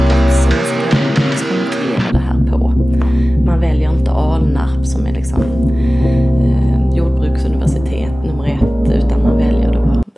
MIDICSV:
0, 0, Header, 1, 5, 480
1, 0, Start_track
1, 0, Tempo, 810811
1, 1259, Time_signature, 4, 2, 24, 8
1, 5937, End_track
2, 0, Start_track
2, 0, Title_t, "Analog synth pad"
2, 0, Program_c, 0, 89
2, 0, Note_on_c, 0, 64, 70
2, 0, Note_on_c, 0, 70, 69
2, 0, Note_on_c, 0, 73, 84
2, 1235, Note_off_c, 0, 70, 0
2, 1237, Note_off_c, 0, 73, 0
2, 1238, Note_off_c, 0, 64, 0
2, 1250, Note_on_c, 0, 67, 68
2, 1251, Note_on_c, 0, 58, 67
2, 1251, Note_on_c, 0, 64, 66
2, 1252, Note_on_c, 0, 72, 81
2, 3156, Note_off_c, 0, 72, 0
2, 3172, Note_on_c, 0, 70, 74
2, 5071, Note_off_c, 0, 58, 0
2, 5071, Note_off_c, 0, 64, 0
2, 5071, Note_off_c, 0, 67, 0
2, 5097, Note_on_c, 0, 61, 67
2, 5099, Note_on_c, 0, 56, 72
2, 5103, Note_on_c, 0, 65, 63
2, 5937, Note_off_c, 0, 56, 0
2, 5937, Note_off_c, 0, 61, 0
2, 5937, Note_off_c, 0, 65, 0
2, 5937, Note_off_c, 0, 70, 0
2, 5937, End_track
3, 0, Start_track
3, 0, Title_t, "Upright piano"
3, 0, Program_c, 1, 0
3, 0, Control_c, 1, 64, 127
3, 0, Note_on_c, 1, 48, 82
3, 0, Note_on_c, 1, 58, 76
3, 0, Note_on_c, 1, 64, 72
3, 0, Note_on_c, 1, 73, 85
3, 1231, Note_off_c, 1, 48, 0
3, 1236, Note_off_c, 1, 58, 0
3, 1241, Note_off_c, 1, 64, 0
3, 1246, Note_off_c, 1, 73, 0
3, 1255, Note_on_c, 1, 48, 64
3, 1263, Note_on_c, 1, 58, 58
3, 1265, Note_on_c, 1, 64, 62
3, 1267, Control_c, 1, 64, 0
3, 1271, Note_on_c, 1, 72, 72
3, 1374, Control_c, 1, 64, 127
3, 1605, Note_off_c, 1, 48, 0
3, 1609, Note_off_c, 1, 58, 0
3, 1610, Note_off_c, 1, 64, 0
3, 1613, Note_off_c, 1, 72, 0
3, 1630, Note_on_c, 1, 48, 75
3, 1639, Note_on_c, 1, 58, 68
3, 1649, Note_on_c, 1, 64, 68
3, 1658, Note_on_c, 1, 72, 83
3, 3150, Note_off_c, 1, 48, 0
3, 3155, Note_off_c, 1, 58, 0
3, 3159, Note_off_c, 1, 64, 0
3, 3164, Note_off_c, 1, 72, 0
3, 3178, Note_on_c, 1, 48, 76
3, 3183, Note_on_c, 1, 58, 69
3, 3191, Note_on_c, 1, 64, 69
3, 3193, Note_on_c, 1, 72, 84
3, 3526, Note_off_c, 1, 48, 0
3, 3529, Note_off_c, 1, 58, 0
3, 3533, Note_off_c, 1, 64, 0
3, 3534, Note_off_c, 1, 72, 0
3, 3553, Note_on_c, 1, 48, 70
3, 3564, Note_on_c, 1, 58, 63
3, 3572, Note_on_c, 1, 64, 59
3, 3581, Note_on_c, 1, 72, 70
3, 5072, Note_off_c, 1, 48, 0
3, 5077, Note_off_c, 1, 58, 0
3, 5081, Note_off_c, 1, 64, 0
3, 5086, Note_off_c, 1, 72, 0
3, 5096, Note_on_c, 1, 46, 66
3, 5102, Note_on_c, 1, 56, 63
3, 5106, Control_c, 1, 64, 0
3, 5106, Note_on_c, 1, 61, 57
3, 5112, Note_on_c, 1, 70, 75
3, 5212, Control_c, 1, 64, 127
3, 5446, Note_off_c, 1, 46, 0
3, 5448, Note_off_c, 1, 56, 0
3, 5450, Note_off_c, 1, 61, 0
3, 5453, Note_off_c, 1, 70, 0
3, 5471, Note_on_c, 1, 46, 81
3, 5482, Note_on_c, 1, 56, 71
3, 5494, Note_on_c, 1, 61, 74
3, 5504, Note_on_c, 1, 70, 87
3, 5937, Note_off_c, 1, 46, 0
3, 5937, Note_off_c, 1, 56, 0
3, 5937, Note_off_c, 1, 61, 0
3, 5937, Note_off_c, 1, 70, 0
3, 5937, End_track
4, 0, Start_track
4, 0, Title_t, "Fingered electric bass"
4, 0, Program_c, 2, 33
4, 0, Note_on_c, 2, 36, 96
4, 299, Note_off_c, 2, 36, 0
4, 1260, Note_on_c, 2, 36, 78
4, 3160, Note_off_c, 2, 36, 0
4, 3177, Note_on_c, 2, 36, 75
4, 5078, Note_off_c, 2, 36, 0
4, 5093, Note_on_c, 2, 34, 73
4, 5937, Note_off_c, 2, 34, 0
4, 5937, End_track
5, 0, Start_track
5, 0, Title_t, "Drums"
5, 58, Note_on_c, 9, 51, 65
5, 117, Note_off_c, 9, 51, 0
5, 301, Note_on_c, 9, 51, 94
5, 360, Note_off_c, 9, 51, 0
5, 539, Note_on_c, 9, 51, 74
5, 548, Note_on_c, 9, 38, 101
5, 598, Note_off_c, 9, 51, 0
5, 607, Note_off_c, 9, 38, 0
5, 685, Note_on_c, 9, 51, 79
5, 694, Note_on_c, 9, 38, 100
5, 744, Note_off_c, 9, 51, 0
5, 753, Note_off_c, 9, 38, 0
5, 781, Note_on_c, 9, 51, 79
5, 840, Note_off_c, 9, 51, 0
5, 1018, Note_on_c, 9, 51, 58
5, 1078, Note_off_c, 9, 51, 0
5, 1168, Note_on_c, 9, 38, 38
5, 1227, Note_off_c, 9, 38, 0
5, 1407, Note_on_c, 9, 38, 45
5, 1466, Note_off_c, 9, 38, 0
5, 1498, Note_on_c, 9, 51, 56
5, 1558, Note_off_c, 9, 51, 0
5, 1641, Note_on_c, 9, 51, 39
5, 1700, Note_off_c, 9, 51, 0
5, 1737, Note_on_c, 9, 51, 68
5, 1797, Note_off_c, 9, 51, 0
5, 1983, Note_on_c, 9, 46, 70
5, 1992, Note_on_c, 9, 38, 38
5, 2043, Note_off_c, 9, 46, 0
5, 2052, Note_off_c, 9, 38, 0
5, 2218, Note_on_c, 9, 51, 80
5, 2277, Note_off_c, 9, 51, 0
5, 2462, Note_on_c, 9, 51, 57
5, 2522, Note_off_c, 9, 51, 0
5, 2611, Note_on_c, 9, 38, 40
5, 2670, Note_off_c, 9, 38, 0
5, 2700, Note_on_c, 9, 51, 75
5, 2760, Note_off_c, 9, 51, 0
5, 2940, Note_on_c, 9, 51, 57
5, 2999, Note_off_c, 9, 51, 0
5, 3182, Note_on_c, 9, 51, 72
5, 3242, Note_off_c, 9, 51, 0
5, 3333, Note_on_c, 9, 38, 34
5, 3393, Note_off_c, 9, 38, 0
5, 3420, Note_on_c, 9, 51, 55
5, 3479, Note_off_c, 9, 51, 0
5, 3663, Note_on_c, 9, 51, 75
5, 3722, Note_off_c, 9, 51, 0
5, 3807, Note_on_c, 9, 51, 41
5, 3866, Note_off_c, 9, 51, 0
5, 3900, Note_on_c, 9, 51, 57
5, 3960, Note_off_c, 9, 51, 0
5, 4139, Note_on_c, 9, 51, 78
5, 4198, Note_off_c, 9, 51, 0
5, 4381, Note_on_c, 9, 51, 58
5, 4440, Note_off_c, 9, 51, 0
5, 4533, Note_on_c, 9, 38, 50
5, 4593, Note_off_c, 9, 38, 0
5, 4621, Note_on_c, 9, 51, 80
5, 4680, Note_off_c, 9, 51, 0
5, 4857, Note_on_c, 9, 51, 57
5, 4916, Note_off_c, 9, 51, 0
5, 5011, Note_on_c, 9, 38, 32
5, 5070, Note_off_c, 9, 38, 0
5, 5097, Note_on_c, 9, 51, 73
5, 5156, Note_off_c, 9, 51, 0
5, 5249, Note_on_c, 9, 38, 45
5, 5309, Note_off_c, 9, 38, 0
5, 5342, Note_on_c, 9, 51, 60
5, 5401, Note_off_c, 9, 51, 0
5, 5483, Note_on_c, 9, 51, 40
5, 5542, Note_off_c, 9, 51, 0
5, 5579, Note_on_c, 9, 51, 75
5, 5638, Note_off_c, 9, 51, 0
5, 5819, Note_on_c, 9, 46, 65
5, 5828, Note_on_c, 9, 38, 40
5, 5878, Note_off_c, 9, 46, 0
5, 5887, Note_off_c, 9, 38, 0
5, 5937, End_track
0, 0, End_of_file